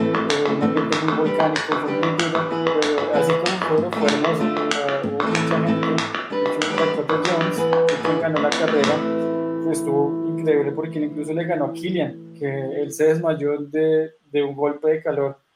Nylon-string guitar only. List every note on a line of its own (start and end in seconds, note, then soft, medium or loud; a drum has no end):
0.00 0.13 A2 medium
0.00 0.13 E3 medium
0.00 0.13 A3 medium
0.00 0.13 C4 medium
0.00 0.13 E4 medium
0.00 0.12 A4 medium
0.14 0.28 A3 soft
0.14 0.28 C4 medium
0.14 0.28 E4 medium
0.14 0.28 A4 medium
0.29 muted nylon-string guitar stroke medium
0.45 0.60 A3 medium
0.45 0.61 C4 medium
0.45 0.61 E4 medium
0.45 0.60 A4 medium
0.61 0.76 A2 medium
0.61 0.76 E3 medium
0.61 0.77 A3 medium
0.61 0.77 C4 loud
0.61 0.76 E4 medium
0.61 0.75 A4 loud
0.76 0.92 A3 medium
0.76 0.91 C4 soft
0.76 0.92 E4 medium
0.76 0.92 A4 medium
0.92 muted nylon-string guitar stroke medium
1.08 1.24 A3 medium
1.08 1.24 C4 medium
1.08 1.24 E4 medium
1.08 1.24 A4 medium
1.24 1.39 G3 medium
1.24 1.40 D4 medium
1.24 1.39 G4 medium
1.24 1.38 B4 medium
1.39 1.55 D4 medium
1.39 1.55 G4 medium
1.39 1.55 B4 medium
1.56 muted nylon-string guitar stroke medium
1.71 1.86 D4 medium
1.71 1.87 G4 medium
1.71 1.86 B4 medium
1.86 2.02 G3 medium
1.86 2.03 D4 medium
1.86 2.03 G4 loud
1.86 2.02 B4 medium
2.03 2.18 D4 soft
2.03 2.18 G4 medium
2.03 2.18 B4 medium
2.18 muted nylon-string guitar stroke medium
2.35 2.51 D4 soft
2.35 2.50 G4 medium
2.35 2.50 B4 medium
2.50 2.66 E3 medium
2.50 2.66 B3 medium
2.50 2.66 E4 medium
2.50 2.66 G#4 medium
2.50 2.65 B4 medium
2.66 2.82 E4 soft
2.66 2.82 G#4 medium
2.66 2.82 B4 medium
2.83 muted nylon-string guitar stroke medium
2.98 3.13 E4 soft
2.98 3.14 G#4 medium
2.98 3.13 B4 medium
3.13 3.29 E3 medium
3.13 3.29 B3 medium
3.13 3.29 E4 loud
3.13 3.29 G#4 loud
3.13 3.28 B4 loud
3.29 3.45 E4 medium
3.29 3.45 G#4 medium
3.29 3.45 B4 medium
3.46 muted nylon-string guitar stroke medium
3.61 3.78 E4 soft
3.61 3.77 G#4 medium
3.61 3.77 B4 medium
3.78 muted nylon-string guitar stroke medium
3.95 3.98 A3 soft
3.95 3.99 D4 medium
3.95 3.99 F4 medium
3.95 4.00 A4 medium
4.00 4.03 A3 medium
4.00 4.03 D4 medium
4.00 4.04 F4 medium
4.00 4.04 A4 medium
4.04 4.08 A3 medium
4.04 4.08 D4 medium
4.04 4.09 F4 medium
4.04 4.09 A4 medium
4.09 4.24 D3 medium
4.09 4.24 A3 medium
4.09 4.25 D4 medium
4.09 4.24 F4 medium
4.09 4.22 A4 loud
4.24 4.39 D4 soft
4.24 4.40 F4 medium
4.24 4.39 A4 medium
4.39 4.70 D3 medium
4.39 4.71 A3 medium
4.39 4.71 D4 loud
4.39 4.71 F4 loud
4.39 4.71 A4 loud
4.72 muted nylon-string guitar stroke medium
5.04 muted nylon-string guitar stroke medium
5.22 5.25 E3 soft
5.22 5.25 A3 soft
5.22 5.25 C4 medium
5.22 5.26 E4 medium
5.22 5.26 A4 medium
5.26 5.29 E3 medium
5.26 5.30 A3 medium
5.26 5.30 C4 medium
5.26 5.30 E4 medium
5.26 5.30 A4 medium
5.30 5.34 E3 medium
5.30 5.34 A3 medium
5.30 5.35 C4 medium
5.30 5.35 E4 medium
5.30 5.35 A4 medium
5.35 5.50 A2 medium
5.35 5.51 E3 medium
5.35 5.51 A3 medium
5.35 5.51 C4 medium
5.35 5.50 E4 medium
5.35 5.49 A4 medium
5.51 5.66 A3 medium
5.51 5.67 C4 medium
5.51 5.67 E4 medium
5.51 5.66 A4 medium
5.66 5.97 A2 medium
5.66 5.98 E3 loud
5.66 5.98 A3 medium
5.66 5.98 C4 medium
5.66 5.99 E4 medium
5.66 5.98 A4 loud
5.99 muted nylon-string guitar stroke medium
6.30 6.61 G3 medium
6.30 6.62 D4 medium
6.30 6.61 G4 medium
6.30 6.60 B4 medium
6.61 6.67 G3 medium
6.61 6.66 D4 soft
6.61 6.65 G4 medium
6.61 6.64 B4 medium
6.61 6.69 B4 medium
6.69 6.72 G3 medium
6.69 6.73 D4 medium
6.69 6.73 G4 medium
6.69 6.73 B4 medium
6.73 6.76 G3 medium
6.73 6.77 D4 medium
6.73 6.77 G4 medium
6.73 6.78 B4 medium
6.78 6.92 G3 loud
6.78 6.93 D4 medium
6.78 6.93 G4 loud
6.78 6.94 B4 medium
6.93 muted nylon-string guitar stroke medium
7.09 7.25 D4 medium
7.09 7.25 G4 medium
7.09 7.24 B4 medium
7.25 7.40 G3 medium
7.25 7.41 D4 medium
7.25 7.41 G4 medium
7.25 7.40 B4 medium
7.41 7.56 D4 medium
7.41 7.57 G4 medium
7.41 7.56 B4 medium
7.56 7.87 E3 medium
7.56 7.88 B3 medium
7.56 7.88 E4 medium
7.56 7.88 G#4 medium
7.56 7.87 B4 medium
7.89 7.93 E4 soft
7.89 7.94 G#4 soft
7.89 7.94 B4 soft
7.94 7.97 B3 medium
7.94 7.98 E4 medium
7.94 7.98 G#4 medium
7.94 7.99 B4 medium
7.98 8.02 B3 medium
7.98 8.03 E4 medium
7.98 8.03 G#4 medium
7.98 8.03 B4 medium
8.03 8.19 E3 loud
8.03 8.19 B3 medium
8.03 8.19 E4 medium
8.03 8.19 G#4 loud
8.03 8.20 B4 loud
8.20 muted nylon-string guitar stroke medium
8.35 8.50 A3 medium
8.35 8.51 C4 soft
8.35 8.51 E4 medium
8.35 8.51 B4 medium
8.51 8.67 A3 medium
8.51 8.67 C4 medium
8.51 8.67 E4 medium
8.51 8.66 B4 medium
8.67 8.73 E3 soft
8.67 8.71 A3 soft
8.67 8.71 C4 soft
8.67 8.70 E4 medium
8.67 8.70 B4 medium
8.67 8.74 B4 medium
8.74 8.77 E3 medium
8.74 8.77 A3 medium
8.74 8.78 C4 medium
8.74 8.78 E4 medium
8.74 8.79 B4 medium
8.78 8.82 E3 medium
8.78 8.82 A3 medium
8.78 8.82 C4 medium
8.78 8.83 E4 medium
8.78 8.83 B4 medium
8.83 12.86 A2 medium
8.83 12.86 E3 medium
8.83 12.87 A3 medium
8.83 12.87 C4 medium
8.83 12.87 E4 medium
8.83 12.87 B4 medium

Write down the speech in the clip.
eh, un ambiente muy volcánico, fue muy duro, pero así como fue duro, fue hermoso. Ah, hubo mucha gente, de hecho Dakota Jones fue quien ganó la carrera, pues estuvo increíble porque él incluso le ganó a Killian, que él se desmayó de, de un golpe de calor.